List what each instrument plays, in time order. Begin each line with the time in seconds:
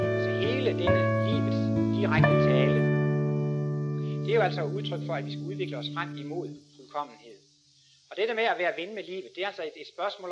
Already playing: steel-string acoustic guitar A2 F#4, grand piano D5
0.02 steel-string acoustic guitar A3
0.44 steel-string acoustic guitar D4
0.87 steel-string acoustic guitar A2, grand piano C#5
1.32 steel-string acoustic guitar C#4
1.76 steel-string acoustic guitar E4
2.18 steel-string acoustic guitar D3
2.23 steel-string acoustic guitar A3, grand piano D5
2.27 steel-string acoustic guitar D4 F#4